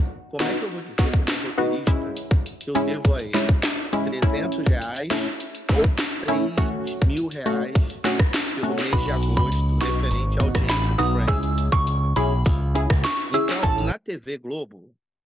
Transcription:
0.40 B3 D#4 F#4, snare
0.99 B3 D#4 F#4, kick, snare
1.13 kick
1.28 snare
1.58 B3 D#4 F#4
1.87 G#3 C#4 E4, kick, closed hi-hat
2.17 closed hi-hat
2.31 kick
2.46 closed hi-hat
2.61 closed hi-hat
2.75 G#3 C#4 E4, closed hi-hat
3.05 kick, closed hi-hat
3.19 closed hi-hat
3.34 G#3 C#4 E4, snare, closed hi-hat
3.49 kick
3.63 snare, closed hi-hat
3.93 G#3 C#4 E4, closed hi-hat
4.22 A3 C#4 E4, kick, closed hi-hat
4.52 closed hi-hat
4.66 kick
4.82 closed hi-hat
4.96 closed hi-hat
5.10 A3 C#4 E4, snare, closed hi-hat
5.40 closed hi-hat
5.55 closed hi-hat
5.69 A3 C#4 E4, kick, snare, closed hi-hat
5.84 kick
5.98 snare, closed hi-hat
6.28 A3 C#4 E4, closed hi-hat
6.57 A3 C#4 F#4, kick, closed hi-hat
6.87 closed hi-hat
7.02 kick
7.17 closed hi-hat
7.31 closed hi-hat
7.46 A3 C#4 F#4, closed hi-hat
7.75 kick, closed hi-hat
7.90 closed hi-hat
8.04 A3 C#4 F#4, snare, closed hi-hat
8.19 kick, cross-stick
8.34 snare, closed hi-hat
8.49 closed hi-hat
8.63 A3 C#4 F#4, closed hi-hat
8.79 snare
8.93 B1 B3 D#4 F#4 B5, kick, closed hi-hat, crash
9.08 closed hi-hat
9.23 closed hi-hat
9.37 C#2 B5, kick
9.52 closed hi-hat
9.81 B1 B3 D#4 F#4 C#6, snare, closed hi-hat
10.11 G#1, closed hi-hat
10.40 B3 D#4 F#4, kick, closed hi-hat
10.55 A1, kick, cross-stick
10.69 B5, snare, closed hi-hat
10.84 closed hi-hat
10.98 B1 B3 D#4 F#4 D#6, closed hi-hat
11.27 C#4 E4 G#4 E6, kick, closed hi-hat
11.43 closed hi-hat
11.58 closed hi-hat
11.72 C#2 C#6, kick
11.87 closed hi-hat
12.16 B1 C#4 E4 G#4 B5, closed hi-hat
12.46 C#2, kick, closed hi-hat
12.75 C#4 E4 G#4, closed hi-hat
12.90 C#2, kick, cross-stick
13.04 C#6, snare, closed hi-hat
13.19 closed hi-hat
13.34 C#4 E4 G#4 E6, closed hi-hat
13.49 snare
13.63 A1 C#4 E4 A4 A5, kick, closed hi-hat
13.78 closed hi-hat

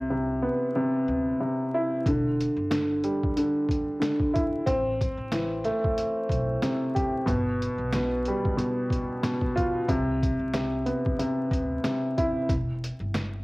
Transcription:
Already playing: C2 C3
0.10 C3
0.42 B3
0.75 C3
1.08 D2
1.40 C3
1.74 E4
2.06 E1 D3, kick, closed hi-hat
2.40 closed hi-hat
2.57 G1
2.71 D3, snare, closed hi-hat
3.04 G3, closed hi-hat
3.23 kick
3.37 D3, closed hi-hat
3.69 kick, closed hi-hat
4.00 D3, snare, closed hi-hat
4.20 kick
4.33 E4, kick, closed hi-hat
4.66 A1 C4, kick, closed hi-hat
5.01 kick, closed hi-hat
5.17 A1
5.32 E3, snare, closed hi-hat
5.64 A3, snare, closed hi-hat
5.84 kick
5.98 closed hi-hat
6.29 B1, kick, closed hi-hat
6.63 C3, snare, closed hi-hat
6.95 G4, kick, closed hi-hat
7.26 G1 B2, kick, closed hi-hat
7.62 closed hi-hat
7.78 B1
7.93 B2, snare, closed hi-hat
8.25 G3, closed hi-hat
8.45 kick
8.57 B2, closed hi-hat
8.90 kick, closed hi-hat
9.23 B2, snare, closed hi-hat
9.41 kick
9.55 F4, kick, closed hi-hat
9.88 C2 C3, kick, closed hi-hat
10.23 kick, closed hi-hat
10.39 C2
10.53 C3, snare, closed hi-hat
10.86 B3, closed hi-hat
11.06 kick
11.19 C3, closed hi-hat
11.51 D2, kick, closed hi-hat
11.84 C3, snare, closed hi-hat
12.18 E4, kick, closed hi-hat
12.49 E1, kick, closed hi-hat
12.84 closed hi-hat
13.00 G1
13.14 snare, closed hi-hat

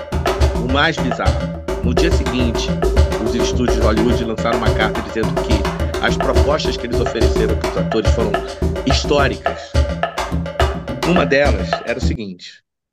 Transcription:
0.12 djembe slap, high conga, djembe bass, low conga
0.26 bombo rim, cowbell, djembe slap, high conga, shekere
0.39 bombo low, cowbell, djembe slap, djembe tone, shekere
0.54 bombo rim, djembe tone, high conga, shekere
0.69 cowbell, djembe slap, high conga, djembe bass, low conga, shekere
0.83 bombo rim, djembe slap, shekere
0.97 cowbell, djembe slap, djembe tone, high conga
1.11 bombo rim
1.25 bombo low, cowbell, djembe slap, djembe bass, low conga, shekere
1.40 cowbell, high conga, shekere
1.54 bombo rim, djembe tone
1.68 cowbell, djembe slap, djembe tone
1.83 djembe slap, high conga, djembe bass, low conga
1.97 bombo rim, cowbell, djembe bass, shekere
2.11 bombo low, cowbell, djembe slap, djembe tone, shekere
2.26 djembe slap, high conga
2.39 cowbell, djembe tone, djembe bass, low conga
2.54 bombo rim, djembe slap, djembe tone
2.68 cowbell, djembe tone, high conga, shekere
2.82 bombo rim, djembe bass
2.96 bombo low, cowbell, djembe slap, djembe tone, low conga, djembe bass, shekere
3.10 cowbell, djembe slap, high conga, shekere
3.25 bombo rim, djembe tone
3.39 cowbell, djembe slap, djembe tone
3.52 djembe slap, high conga, djembe bass, low conga
3.68 bombo rim, cowbell, djembe bass, shekere
3.81 bombo low, cowbell, djembe slap, djembe tone, shekere
3.96 djembe slap, high conga
4.09 cowbell, djembe tone, low conga, djembe bass
4.23 bombo rim, djembe slap
4.38 cowbell, djembe tone, high conga, shekere
4.52 bombo rim, djembe slap
4.66 bombo low, cowbell, djembe slap, djembe tone, djembe bass, low conga, shekere
4.80 cowbell, high conga, djembe tone, shekere
4.94 bombo rim, djembe slap, djembe tone
5.09 cowbell, djembe slap
5.23 djembe slap, high conga, low conga
5.37 bombo rim, cowbell, djembe tone, shekere
5.50 bombo low, cowbell, djembe slap, djembe tone, shekere
5.65 djembe slap, high conga
5.80 cowbell, djembe bass, low conga
5.93 bombo rim, djembe slap
6.08 djembe tone, high conga, shekere
6.20 bombo rim, djembe tone
6.35 bombo rim, bombo low, cowbell, djembe slap, djembe tone, djembe bass, low conga, shekere
6.50 cowbell, djembe slap, high conga, shekere
6.64 djembe slap, djembe tone, shekere
6.78 cowbell, djembe slap, shekere
6.93 djembe slap, djembe tone, low conga, djembe bass, shekere
7.06 bombo rim, cowbell, high conga
7.21 bombo low, cowbell, djembe slap, djembe tone, shekere
7.36 djembe tone, high conga
7.49 bombo rim, cowbell, high conga, djembe bass, low conga
7.64 djembe slap
7.77 cowbell, djembe slap, high conga, djembe tone
7.92 bombo rim, djembe slap, high conga
8.05 bombo rim, bombo low, cowbell, djembe slap, low conga, djembe bass, shekere
8.19 bombo rim, cowbell, high conga, djembe tone, shekere
8.34 bombo rim, djembe tone
8.48 cowbell, djembe slap, shekere
8.62 djembe tone, high conga, djembe bass, low conga
8.76 cowbell, djembe tone
8.90 bombo rim, bombo low, cowbell, djembe slap, shekere
9.04 djembe tone, high conga
9.18 bombo rim, cowbell, djembe slap, djembe tone, djembe bass, low conga
9.32 djembe slap, shekere
9.46 bombo rim, cowbell, djembe tone, shekere
9.74 bombo rim, bombo low, cowbell, djembe slap, djembe bass, low conga, shekere
9.88 bombo rim, cowbell, djembe tone, high conga, shekere
10.03 bombo rim
10.17 cowbell, djembe slap, shekere
10.31 high conga, djembe bass, low conga
10.46 cowbell
10.59 bombo rim, bombo low, cowbell, djembe slap, shekere
10.74 djembe tone, high conga
10.88 bombo rim, cowbell, low conga
11.02 djembe slap, shekere
11.16 bombo rim, cowbell, djembe tone, high conga, shekere
11.44 bombo rim, bombo low, cowbell, djembe slap, djembe bass, low conga, shekere
11.59 bombo rim, cowbell, djembe tone, high conga, shekere
11.73 bombo rim, djembe slap
11.87 cowbell, djembe slap, shekere
12.02 djembe tone, high conga, djembe bass, low conga

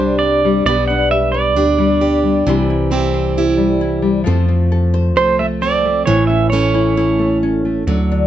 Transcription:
Already playing: C2 C3 C4 D4 G4 C5
0.00 G3
0.19 D5
0.23 D4
0.45 G3
0.65 B1 B2 G3 B3 D4 G4 B4 D5
0.88 D4 F#5
1.11 G4 E5
1.32 B4 D5
1.56 D2 D4 G4
1.78 G3
2.01 D4 G4
2.24 G3
2.47 C2 C3 E3 G3 E4 G4 C5
2.70 E4
2.91 C4 E4 G4
3.14 C5
3.37 E4 G4
3.57 G3
3.81 E4
4.02 G3
4.24 F2 F3 A3 C4 A4 C5
4.49 C4
4.72 A4
4.94 C5
5.16 C2 A3 A4 C5
5.39 A3 E5
5.62 C4 D5
5.85 A3
6.06 A1 A2 E3 C#5
6.27 C#4 E5
6.50 E3 A3 C#4 C#5
6.54 E4
6.74 E4
6.97 A3 E4
7.19 A3
7.43 C#4
7.65 A3
7.87 D2 D3 F#3
8.12 D4

